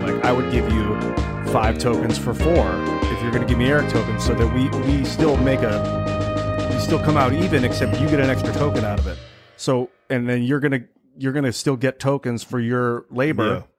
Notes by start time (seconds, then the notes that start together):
Already playing: A#1 A#2 D4 F4 G#4 A#4 D5 F5 G#5
0.06 G#3 A#3 D4 F4 A#4, closed hi-hat
0.23 F2 D4 F4 G#4, snare, closed hi-hat
0.53 G#1 G#3 A#3 D4 F4 G4, kick, snare, closed hi-hat
0.70 A#1 G#3 D4 F4, kick, closed hi-hat
1.00 G#3 A#3 D4 F4 C5, closed hi-hat
1.17 G#1, kick, snare, closed hi-hat
1.46 G#3 A#3 D4 F4 C5, closed hi-hat
1.63 D#2 D#3 D#5 G5, kick, closed hi-hat
1.93 G3 A#3 C#4 D#4 A#4, closed hi-hat
2.10 C#2, snare, closed hi-hat
2.40 A#1 G3 A#3 C#4 D#4 F4 C#5, kick, snare, closed hi-hat
2.55 D#2 G4 C5, kick, closed hi-hat
2.86 G3 A#3 C#4 D#4 G4, closed hi-hat
3.02 G2, kick, snare, closed hi-hat
3.32 G1 G3 A#3 C#4 D#4 A#4 C5, closed hi-hat
3.48 G#1 G#2 G#3 D#4 G4 C5 C6, kick, closed hi-hat
3.65 snare
3.79 G#3 C4 D#4 G4 C5, closed hi-hat
3.95 A#1, snare, closed hi-hat
4.25 C2 G#3 C4 D#4 G4 D#5, kick, closed hi-hat
4.41 G#1, kick, closed hi-hat
4.71 G#3 C4 D#4 G4 C5, closed hi-hat
4.88 A#1, kick, snare
5.04 snare
5.18 G1 G#3 C4 D#4 G4 A#4, snare
5.27 snare
5.32 G#1 G#3 C4 D#4 G4 D#5, kick, crash
5.38 C5
5.65 floor tom
5.71 snare
5.77 floor tom
5.84 snare
5.95 floor tom
6.06 snare
6.14 floor tom
6.20 snare
6.26 floor tom
6.36 snare
6.47 floor tom
6.58 snare
6.64 floor tom
6.70 snare
6.77 floor tom
6.88 snare
7.00 floor tom
7.07 snare
7.13 floor tom
7.19 snare
7.29 floor tom
7.41 snare
7.51 floor tom
7.57 snare
7.63 floor tom
7.70 snare
7.81 floor tom
7.93 snare
8.00 floor tom
8.06 snare
8.12 floor tom
8.23 snare
8.34 floor tom
8.44 snare
8.50 floor tom
8.56 snare
8.64 floor tom
8.75 snare
8.97 kick, crash